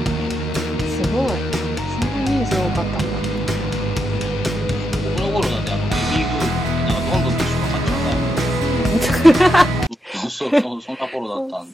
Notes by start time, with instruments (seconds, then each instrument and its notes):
Already playing: analog synth pad D#3 F#4, overdriven electric guitar D#3 F#3 A#3 D#4
0.05 fingered electric bass D#2, distorted electric guitar D#3 A#3 D#4, analog synth pad D#4, soft synth lead A#4, kick, ride
0.30 fingered electric bass D#2, distorted electric guitar A#3 D#4, ride
0.54 fingered electric bass D#2, distorted electric guitar D#3 A#3 D#4, snare, ride, tambourine
0.79 fingered electric bass D#2, distorted electric guitar A#3 D#4, kick, ride
1.03 fingered electric bass D#2, distorted electric guitar D#3 A#3 D#4, kick, ride
1.27 fingered electric bass D#2, distorted electric guitar A#3 D#4, ride
1.52 fingered electric bass D#2, distorted electric guitar D#3 A#3 D#4, snare, ride, tambourine
1.77 fingered electric bass F#1, distorted electric guitar A#3 D#4, soft synth lead A#5, ride
2.01 fingered electric bass G#1, distorted electric guitar G#2 D#3 G#3, overdriven electric guitar G#2 D#3 G#3 B3 D#4, analog synth pad G#3 B4, soft synth lead G#5, kick, ride
2.26 fingered electric bass G#1, distorted electric guitar D#3 G#3, soft synth lead F#5, ride
2.50 fingered electric bass G#1, distorted electric guitar G#2 D#3 G#3, snare, ride, tambourine
2.74 fingered electric bass G#1, distorted electric guitar D#3 G#3, soft synth lead D#5, kick, ride
2.99 fingered electric bass G#1, distorted electric guitar G#2 D#3 G#3, soft synth lead B4, kick, ride
3.23 fingered electric bass G#1, distorted electric guitar D#3 G#3, ride
3.46 fingered electric bass G#1, distorted electric guitar G#2 D#3 G#3, snare, ride, tambourine
3.72 fingered electric bass G#1, distorted electric guitar D#3 G#3, ride
3.95 fingered electric bass G#1, distorted electric guitar G#2 D#3 G#3, analog synth pad G#4, kick, ride
4.20 fingered electric bass G#1, distorted electric guitar D#3 G#3, ride
4.45 fingered electric bass G#1, distorted electric guitar G#2 D#3 G#3, snare, ride, tambourine
4.69 fingered electric bass G#1, distorted electric guitar D#3 G#3, kick, ride
4.93 fingered electric bass G#1, distorted electric guitar G#2 D#3 G#3, kick, ride
5.17 fingered electric bass G#1, distorted electric guitar D#3 G#3, soft synth lead C#5, kick, ride
5.41 fingered electric bass G#1, distorted electric guitar G#2 D#3 G#3, soft synth lead D#5, snare, ride, tambourine
5.67 fingered electric bass G#1, distorted electric guitar D#3 G#3, ride
5.90 fingered electric bass E1, distorted electric guitar E2 B2 E3, overdriven electric guitar E3 G#3 B3, analog synth pad E3 G#4, soft synth lead F#5, kick, crash
5.94 overdriven electric guitar E4
6.16 fingered electric bass B1, kick
6.40 fingered electric bass E1, distorted electric guitar E2 B2 E3, overdriven electric guitar E3 G#3 B3 E4, snare, open hi-hat, tambourine
6.63 fingered electric bass E1, distorted electric guitar B2 E3, overdriven electric guitar G#3 B3 E4, soft synth lead E5, tambourine
6.90 fingered electric bass E1, distorted electric guitar E2 B2 E3, kick, open hi-hat, tambourine
7.14 fingered electric bass E1, kick, tambourine
7.28 snare
7.37 fingered electric bass E1, distorted electric guitar E2 B2 E3, overdriven electric guitar E3 G#3 B3 E4, soft synth lead D#5, snare, open hi-hat, tambourine
7.63 fingered electric bass C#2, distorted electric guitar B2 E3, overdriven electric guitar G#3 B3 E4, tambourine
7.86 fingered electric bass E1, distorted electric guitar E2 B2 E3, overdriven electric guitar E3 G#3 B3 E4, soft synth lead C#5, kick, open hi-hat, tambourine
8.12 fingered electric bass B1, kick
8.36 fingered electric bass B1, distorted electric guitar E2 B2 E3, overdriven electric guitar E3 G#3 B3, soft synth lead B4, snare, open hi-hat, tambourine
8.40 overdriven electric guitar E4
8.60 fingered electric bass E1, distorted electric guitar B2 E3, overdriven electric guitar G#3 B3 E4, tambourine
8.85 fingered electric bass E1, distorted electric guitar E2 B2 E3, kick, open hi-hat, tambourine
9.07 fingered electric bass E2, soft synth lead C#5, kick, tambourine
9.23 snare
9.31 distorted electric guitar E2, overdriven electric guitar E3, soft synth lead D#5, open hi-hat, tambourine
9.35 fingered electric bass E1, distorted electric guitar B2 E3, overdriven electric guitar G#3 B3 E4, snare
9.58 fingered electric bass B1, distorted electric guitar B2 E3, overdriven electric guitar G#3 B3 E4, tambourine
9.79 fingered electric bass C2, distorted electric guitar C3, overdriven electric guitar C3, analog synth pad C4 E4 B4, soft synth lead F#5, kick, tambourine, crash
9.83 distorted electric guitar G3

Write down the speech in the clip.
すごい。そんな人数多かったんだ。そうそうそうそう。僕の頃だってあのベビーブームってなんかどんどん年分かっちゃうね。ああ、そうなんだ。そうそうそんな頃だったんで。